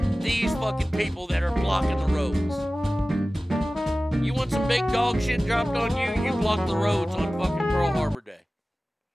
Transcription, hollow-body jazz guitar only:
X:1
M:4/4
L:1/8
Q:"Swing" 1/4=235
K:Cphr
V:1 name="Hollow-body jazz guitar"
[F,B,D]2 z [G,B,=E] z3 [F,A,_EG] | z4 [F,A,EG] z [F,A,EG] z | [^F,^G,=D]2 [F,G,D] z4 z | [E,G,B,=D] z2 [E,G,B,D] z4 |
[E,B,=D] z2 [E,=A,_D] z4 | [F,A,D]4- [F,A,D] z3 | [_G,B,_FA]4- [G,B,FA] z3 | [F,A,E]4- [F,A,E] z3 |]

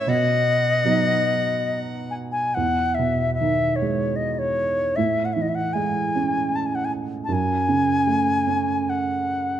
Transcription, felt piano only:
X:1
M:3/4
L:1/8
Q:1/4=76
K:E
V:1 name="Felt piano" clef=bass
B,,2 [F,B,D]4 | E,, B,, D, G,3 | A,, E, G, C3 | F,, C, A, C3 |]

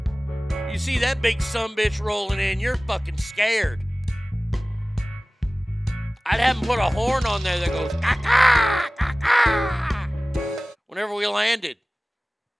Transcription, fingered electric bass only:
X:1
M:4/4
L:1/16
Q:1/4=67
K:C#m
V:1 name="Fingered electric bass" clef=bass
C,,3 E,, C,,3 z C,, z B,,, B,,, C,,2 z2 | F,,,3 A,,, G,,,3 z F,,, G,,, A,,, z C,,2 B,,,2 | C,,3 E,, C,,3 z C,, z B,,, B,,, C,,2 z2 |]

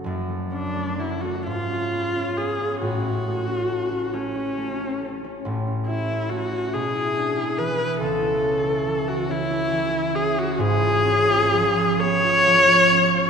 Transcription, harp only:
X:1
M:6/8
L:1/16
Q:3/8=46
K:F#m
V:1 name="Harp"
[F,,,F,,F,A,CF] A, C A, F, A, G,, C B, C B, C | [A,,,A,,] C A, C A, C A, C A, C A, C | [A,,,A,,] C E C A, C B,, E D E E, E | C,, E C E E, E C E E, E C E |
[G,,,G,,] ^E C E ^E, E B, E E, E C E |]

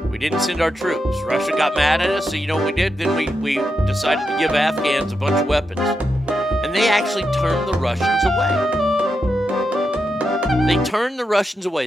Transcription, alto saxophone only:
X:1
M:11/8
L:1/16
Q:1/4=121
K:none
V:1 name="Alto saxophone"
z6 c4 d2 _e2 c2 d2 z4 | z6 _e4 f3/2 _a/2 g2 e2 d2 z4 | z6 _e4 f2 e2 d2 c2 z2 g2 | f2 _e2 d2 c2 B2 c2 d2 e2 f2 g/2 f/2 g z2 |]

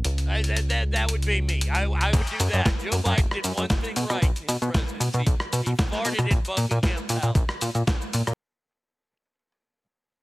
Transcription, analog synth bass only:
X:1
M:4/4
L:1/16
Q:1/4=115
K:A#phr
V:1 name="Analog synth bass" clef=bass
C,,16 | F,,, z F,, F,, F,,, z F,, F,, F,,, z F,, F,, F,,, z B,, B,, | B,,, z B,, B,, B,,, z B,, B,, B,,, z B,, B,, B,,, z B,, B,, | A,,, z A,, A,, A,,, z A,, A,, A,,, z A,, A,, A,,, z A,, A,, |]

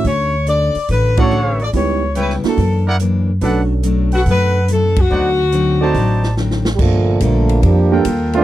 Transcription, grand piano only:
X:1
M:4/4
L:1/8
Q:"Swing" 1/4=142
K:D
V:1 name="Grand piano"
z4 z [A,CEF] z2 | [B,^DEG] z2 [^A,=DEF] z4 | [CDFA]4- [CDFA] z3 | z3 [=C_EFA] z4 |
[K:Gm] z4 z [G,B,DFA] z2 |]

